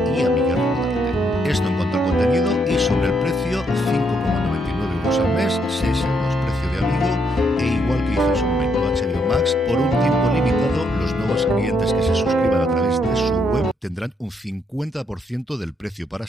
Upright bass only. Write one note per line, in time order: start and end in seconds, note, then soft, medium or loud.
0.00 0.51 E2 medium
0.54 1.09 B1 medium
1.13 1.32 F#2 medium
1.33 1.51 F#2 medium
1.52 2.07 F#2 medium
2.11 2.66 E2 medium
2.70 2.88 B1 medium
2.89 3.07 B1 medium
3.08 3.63 B1 medium
3.67 4.22 A#1 medium
4.25 4.44 A#1 medium
4.44 4.63 D#2 medium
4.64 5.19 A#1 medium
5.22 5.77 F2 medium
5.80 5.99 C2 medium
6.00 6.19 C2 medium
6.20 6.75 C2 medium
6.78 7.33 B1 loud
7.37 7.55 D2 medium
7.57 7.75 E2 medium
7.76 8.31 B1 medium
8.35 8.90 A1 medium
8.93 9.12 E2 medium
9.13 9.31 E2 medium
9.32 9.87 E2 medium
9.91 10.45 B1 loud
10.49 10.68 F2 medium
10.69 10.87 E2 loud
10.88 11.43 B1 medium
11.47 12.02 A1 medium
12.05 12.24 E2 medium
12.25 12.43 E2 medium
12.45 12.99 E2 medium
13.03 13.57 B1 medium
13.61 13.71 F#2 medium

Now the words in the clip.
y a Miguel Rodarte. Esto en cuanto al contenido y sobre el precio, 5,99 euros al mes, 6 euros precio de amigo e igual que hizo en su momento HBO Max, por un tiempo limitado los nuevos clientes que se suscriban a través de su web tendrán un 50% del precio para